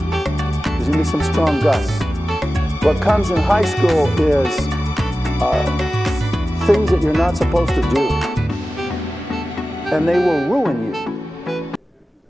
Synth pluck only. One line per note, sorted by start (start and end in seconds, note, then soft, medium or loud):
0.25 0.46 G3 medium
0.25 0.46 A3 medium
0.25 0.46 D4 medium
0.25 0.46 F#4 medium
0.65 0.86 G3 medium
0.65 0.86 A3 medium
0.65 0.86 D4 medium
0.65 0.86 F#4 medium
0.92 1.13 G3 loud
0.92 1.13 A3 medium
0.92 1.13 D4 medium
0.92 1.13 F#4 loud
1.33 1.54 G3 medium
1.33 1.54 A3 medium
1.33 1.54 D4 medium
1.33 1.54 F#4 medium
1.73 1.94 G3 medium
1.73 1.94 A3 medium
1.73 1.94 D4 medium
1.73 1.94 F#4 medium
2.00 2.21 A3 loud
2.00 2.21 C#4 medium
2.00 2.21 E4 medium
2.00 2.21 F#4 loud
2.42 2.62 A3 medium
2.42 2.62 C#4 medium
2.42 2.62 E4 medium
2.42 2.62 F#4 medium
2.82 3.02 A3 medium
2.82 3.02 C#4 medium
2.82 3.03 E4 medium
2.82 3.03 F#4 medium
3.08 3.29 A3 medium
3.08 3.29 C#4 medium
3.08 3.30 E4 medium
3.08 3.30 F#4 loud
3.50 3.70 A3 medium
3.50 3.70 C#4 medium
3.50 3.70 E4 medium
3.50 3.70 F#4 medium
3.90 4.11 A3 medium
3.90 4.11 C#4 medium
3.90 4.11 D4 medium
3.90 4.11 F#4 medium
4.17 4.38 A3 loud
4.17 4.38 C#4 medium
4.17 4.38 D4 medium
4.17 4.38 F#4 loud
4.58 4.78 A3 medium
4.58 4.78 C#4 medium
4.58 4.78 D4 medium
4.58 4.78 F#4 medium
4.98 5.18 A3 medium
4.98 5.19 C#4 medium
4.98 5.19 D4 medium
4.98 5.19 F#4 medium
5.25 5.46 A3 medium
5.25 5.46 C#4 medium
5.25 5.46 D4 medium
5.25 5.46 F#4 loud
5.66 5.86 A3 medium
5.66 5.86 C#4 medium
5.66 5.86 D4 medium
5.66 5.87 F#4 medium
6.06 6.27 A3 medium
6.06 6.27 C#4 medium
6.06 6.27 D4 medium
6.06 6.27 F#4 medium
6.33 6.54 A3 medium
6.33 6.54 B3 medium
6.33 6.54 D4 medium
6.33 6.54 E4 loud
6.74 6.94 A3 medium
6.74 6.94 B3 medium
6.74 6.94 D4 medium
6.74 6.94 E4 medium
7.14 7.35 A3 medium
7.14 7.35 B3 medium
7.14 7.35 D4 medium
7.14 7.35 E4 medium
7.41 7.62 A3 medium
7.41 7.62 B3 medium
7.41 7.62 E4 medium
7.41 7.62 F#4 loud
7.82 8.02 A3 medium
7.82 8.02 B3 medium
7.82 8.03 E4 medium
7.82 8.03 F#4 medium
8.22 8.43 A3 medium
8.22 8.43 B3 medium
8.22 8.43 E4 medium
8.22 8.43 F#4 medium
8.49 8.70 E2 medium
8.49 8.70 G3 medium
8.49 8.70 A3 medium
8.49 8.70 B3 medium
8.49 8.70 D4 medium
8.49 8.70 F#4 loud
8.90 9.10 E2 medium
8.90 9.10 G3 medium
8.90 9.11 A3 medium
8.90 9.11 B3 medium
8.90 9.11 D4 medium
8.90 9.11 F#4 medium
9.30 9.51 E2 medium
9.30 9.51 G3 medium
9.30 9.51 A3 medium
9.30 9.51 B3 medium
9.30 9.51 D4 medium
9.30 9.51 F#4 medium
9.57 9.78 E2 medium
9.57 9.78 G3 medium
9.57 9.78 A3 medium
9.57 9.78 B3 medium
9.57 9.78 D4 medium
9.57 9.78 F#4 loud
9.98 10.18 E2 medium
9.98 10.19 G3 medium
9.98 10.19 A3 medium
9.98 10.19 B3 medium
9.98 10.19 D4 medium
9.98 10.19 F#4 medium
10.65 10.86 E3 medium
10.65 10.86 A3 medium
10.65 10.86 C#4 medium
10.65 10.86 E4 medium
10.65 10.86 F#4 loud
11.06 11.27 E3 medium
11.06 11.27 A3 medium
11.06 11.27 C#4 medium
11.06 11.27 E4 medium
11.06 11.27 F#4 medium
11.46 11.67 E3 medium
11.46 11.67 A3 medium
11.46 11.67 C#4 medium
11.46 11.67 E4 medium
11.46 11.67 F#4 medium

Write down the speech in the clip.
There's going to be some strong gusts. What comes in high school is uh, things that you're not supposed to do, and they will ruin you.